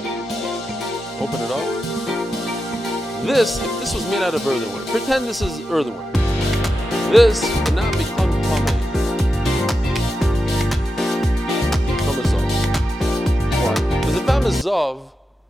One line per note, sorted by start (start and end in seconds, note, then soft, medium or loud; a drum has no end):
0.00 2.05 F3 medium
0.00 2.05 A#3 medium
0.00 6.11 A#3 medium
0.00 2.05 D4 medium
0.00 0.18 F4 loud
0.00 2.06 G4 medium
0.00 6.10 G4 medium
0.00 6.11 F5 medium
0.04 0.18 G4 medium
0.04 0.18 A#4 loud
0.04 tambourine soft
0.29 muted clean electric guitar stroke soft
0.29 open hi-hat loud
0.29 tambourine medium
0.29 high conga medium
0.42 0.55 F4 medium
0.42 0.55 G4 medium
0.42 0.56 C5 medium
0.42 tambourine soft
0.55 tambourine soft
0.68 muted clean electric guitar stroke loud
0.68 high conga medium
0.80 0.94 F4 medium
0.80 0.94 G4 medium
0.80 0.94 A#4 medium
0.80 open hi-hat medium
0.80 tambourine medium
0.94 tambourine soft
1.05 muted clean electric guitar stroke soft
1.05 tambourine soft
1.20 high conga medium
1.32 open hi-hat medium
1.32 tambourine medium
1.32 low conga medium
1.44 muted clean electric guitar stroke soft
1.44 tambourine soft
1.56 1.76 F4 medium
1.56 1.76 G4 medium
1.56 1.77 A4 medium
1.56 tambourine soft
1.56 high conga medium
1.83 open hi-hat medium
1.83 tambourine medium
1.83 low conga medium
1.95 muted clean electric guitar stroke soft
1.95 tambourine soft
1.95 high conga medium
2.07 5.12 F3 medium
2.07 5.13 A#3 medium
2.07 5.13 D4 medium
2.07 2.21 F4 loud
2.07 2.21 G4 medium
2.07 5.13 G4 medium
2.07 2.22 A#4 loud
2.07 tambourine soft
2.32 muted clean electric guitar stroke soft
2.32 open hi-hat loud
2.32 tambourine medium
2.32 high conga medium
2.46 2.58 F4 medium
2.46 2.59 G4 medium
2.46 2.59 A#4 medium
2.46 tambourine soft
2.58 tambourine soft
2.71 muted clean electric guitar stroke loud
2.71 high conga medium
2.83 2.97 F4 medium
2.83 2.97 G4 medium
2.83 2.98 A#4 medium
2.83 open hi-hat medium
2.83 tambourine medium
2.98 tambourine soft
3.08 muted clean electric guitar stroke soft
3.08 tambourine soft
3.23 high conga medium
3.35 open hi-hat loud
3.35 tambourine medium
3.35 low conga medium
3.48 muted clean electric guitar stroke soft
3.48 tambourine soft
3.59 3.79 F4 medium
3.59 3.80 G4 medium
3.59 3.80 C5 medium
3.59 tambourine soft
3.59 high conga medium
3.86 open hi-hat medium
3.86 tambourine medium
3.86 low conga medium
3.98 muted clean electric guitar stroke soft
3.98 tambourine soft
3.98 high conga medium
4.10 4.24 F4 loud
4.10 4.25 G4 medium
4.10 4.25 A#4 loud
4.10 tambourine soft
4.36 muted clean electric guitar stroke soft
4.36 open hi-hat loud
4.36 tambourine medium
4.36 high conga medium
4.49 4.62 F4 medium
4.49 4.62 G4 medium
4.49 4.63 A#4 medium
4.49 tambourine soft
4.62 tambourine soft
4.75 muted clean electric guitar stroke loud
4.75 high conga medium
4.87 5.01 F4 medium
4.87 5.01 G4 medium
4.87 5.01 A#4 medium
4.87 open hi-hat loud
4.87 tambourine medium
5.01 tambourine soft
6.14 6.72 G1 loud
6.14 6.88 F3 medium
6.14 6.88 A#3 medium
6.14 6.88 D4 medium
6.14 14.24 G4 medium
6.14 6.89 G4 loud
6.14 10.18 F5 medium
6.14 14.25 A#5 medium
6.14 kick loud
6.14 closed hi-hat loud
6.14 crash loud
6.14 downlifter medium
6.28 closed hi-hat soft
6.40 muted clean electric guitar stroke loud
6.40 open hi-hat loud
6.53 finger snap medium
6.53 muted clean electric guitar stroke medium
6.53 closed hi-hat medium
6.65 muted clean electric guitar stroke soft
6.65 kick loud
6.65 clap loud
6.65 closed hi-hat medium
6.79 closed hi-hat medium
6.91 7.39 F3 medium
6.91 7.40 A#3 medium
6.91 7.40 D4 medium
6.91 7.40 G4 loud
6.91 open hi-hat loud
7.04 closed hi-hat medium
7.16 kick loud
7.16 closed hi-hat loud
7.30 closed hi-hat medium
7.41 7.52 F3 medium
7.41 7.52 A#3 medium
7.41 7.61 D4 loud
7.41 7.52 D4 medium
7.41 7.61 F4 loud
7.41 7.61 G4 loud
7.41 7.53 G4 medium
7.41 7.62 A#4 loud
7.41 open hi-hat loud
7.54 7.72 D2 medium
7.54 8.15 F3 medium
7.54 8.15 A#3 medium
7.54 8.15 D4 medium
7.54 8.16 G4 medium
7.54 closed hi-hat medium
7.67 kick loud
7.67 clap loud
7.67 closed hi-hat loud
7.80 7.89 F1 medium
7.80 7.92 D4 medium
7.80 7.93 F4 medium
7.80 7.93 G4 medium
7.80 7.93 C5 loud
7.80 closed hi-hat medium
7.93 8.02 G1 medium
7.93 finger snap medium
7.93 open hi-hat loud
8.05 muted clean electric guitar stroke soft
8.05 closed hi-hat medium
8.17 8.75 G1 loud
8.17 8.91 F3 medium
8.17 8.91 A#3 medium
8.17 8.92 D4 medium
8.17 8.92 G4 loud
8.17 kick loud
8.17 closed hi-hat loud
8.32 closed hi-hat medium
8.43 muted clean electric guitar stroke loud
8.43 open hi-hat loud
8.56 finger snap medium
8.56 muted clean electric guitar stroke medium
8.56 closed hi-hat medium
8.68 muted clean electric guitar stroke soft
8.68 kick loud
8.68 clap loud
8.68 closed hi-hat loud
8.82 closed hi-hat medium
8.94 9.43 F3 medium
8.94 9.43 A#3 medium
8.94 9.43 D4 medium
8.94 9.43 G4 loud
8.94 kick medium
8.94 open hi-hat loud
9.07 closed hi-hat medium
9.19 kick loud
9.19 closed hi-hat loud
9.33 9.41 G1 medium
9.33 closed hi-hat medium
9.45 9.54 C2 loud
9.45 9.55 F3 medium
9.45 9.55 A#3 medium
9.45 9.64 D4 loud
9.45 9.56 D4 medium
9.45 9.65 F4 loud
9.45 9.65 G4 loud
9.45 9.56 G4 medium
9.45 9.65 C5 loud
9.45 open hi-hat loud
9.57 9.67 G2 medium
9.57 10.18 F3 medium
9.57 10.18 A#3 medium
9.57 10.19 D4 medium
9.57 10.19 G4 medium
9.57 closed hi-hat medium
9.69 kick loud
9.69 clap loud
9.69 closed hi-hat medium
9.83 9.92 F1 medium
9.83 9.96 D4 medium
9.83 9.96 F4 medium
9.83 9.96 G4 medium
9.83 9.97 C5 loud
9.83 closed hi-hat medium
9.95 10.05 A#1 medium
9.95 finger snap medium
9.95 open hi-hat loud
10.09 muted clean electric guitar stroke soft
10.09 closed hi-hat soft
10.21 10.78 G1 loud
10.21 10.94 F3 medium
10.21 10.95 A#3 medium
10.21 10.95 D4 medium
10.21 10.96 G4 loud
10.21 14.24 G5 medium
10.21 kick loud
10.21 closed hi-hat medium
10.35 closed hi-hat medium
10.46 muted clean electric guitar stroke loud
10.46 open hi-hat loud
10.60 finger snap medium
10.60 muted clean electric guitar stroke medium
10.60 closed hi-hat medium
10.72 kick loud
10.72 clap loud
10.72 closed hi-hat medium
10.86 closed hi-hat medium
10.97 11.46 F3 loud
10.97 11.46 A#3 medium
10.97 11.46 D4 medium
10.97 11.46 G4 loud
10.97 open hi-hat loud
11.11 closed hi-hat medium
11.23 kick loud
11.23 closed hi-hat medium
11.37 closed hi-hat medium
11.48 11.59 F3 medium
11.48 11.59 A#3 medium
11.48 11.68 D4 loud
11.48 11.59 D4 medium
11.48 11.68 F4 loud
11.48 11.59 G4 medium
11.48 11.68 G4 medium
11.48 11.69 A#4 loud
11.48 open hi-hat loud
11.61 11.78 D2 medium
11.61 12.22 F3 medium
11.61 12.22 A#3 medium
11.61 12.22 D4 medium
11.61 12.23 G4 medium
11.61 closed hi-hat medium
11.73 kick loud
11.73 clap loud
11.73 closed hi-hat medium
11.87 11.95 F1 medium
11.87 11.99 D4 medium
11.87 11.99 F4 medium
11.87 12.00 G4 medium
11.87 12.00 C5 loud
11.87 closed hi-hat medium
11.99 12.08 G1 medium
11.99 finger snap medium
11.99 open hi-hat loud
12.12 muted clean electric guitar stroke soft
12.12 closed hi-hat medium
12.24 12.82 G1 loud
12.24 12.98 F3 medium
12.24 12.98 A#3 medium
12.24 12.98 D4 medium
12.24 12.99 G4 loud
12.24 kick loud
12.24 closed hi-hat loud
12.39 closed hi-hat medium
12.49 muted clean electric guitar stroke loud
12.49 open hi-hat loud
12.63 finger snap medium
12.63 muted clean electric guitar stroke medium
12.63 closed hi-hat medium
12.75 muted clean electric guitar stroke soft
12.75 kick loud
12.75 clap loud
12.75 closed hi-hat medium
12.89 closed hi-hat medium
13.00 13.49 F3 medium
13.00 13.49 A#3 medium
13.00 13.49 D4 medium
13.00 13.50 G4 loud
13.00 kick medium
13.00 open hi-hat loud
13.15 closed hi-hat soft
13.26 kick loud
13.26 closed hi-hat loud
13.40 13.48 G1 medium
13.40 closed hi-hat soft
13.51 13.61 C2 loud
13.51 13.71 D4 loud
13.51 13.71 F4 loud
13.51 13.71 G4 loud
13.51 13.72 A#4 loud
13.51 open hi-hat loud
13.64 13.73 G2 loud
13.64 13.74 F3 medium
13.64 13.74 A#3 medium
13.64 13.74 D4 medium
13.64 13.75 A4 medium
13.64 closed hi-hat medium
13.77 14.25 F3 medium
13.77 14.25 A#3 medium
13.77 14.25 D4 medium
13.77 14.26 G4 loud
13.77 kick loud
13.77 clap loud
13.77 closed hi-hat medium
13.90 13.99 F1 medium
13.90 14.02 D4 medium
13.90 14.03 F4 medium
13.90 14.03 G4 medium
13.90 14.03 A#4 loud
13.90 closed hi-hat medium
14.02 14.12 A#1 medium
14.02 finger snap medium
14.02 open hi-hat loud
14.16 muted clean electric guitar stroke soft
14.16 closed hi-hat medium
14.27 14.61 C2 medium
14.27 14.61 F3 medium
14.27 14.61 A#3 medium
14.27 14.61 C4 medium
14.27 14.61 G4 loud
14.27 14.61 F5 medium
14.27 14.61 C6 medium
14.27 kick loud
14.27 closed hi-hat medium
14.42 closed hi-hat medium
14.53 muted clean electric guitar stroke loud
14.53 open hi-hat loud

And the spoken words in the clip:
Open it up. This, if this was made out of earthenware, pretend this is earthenware. This cannot become tame from a zav. Why? Because if I'm a zav,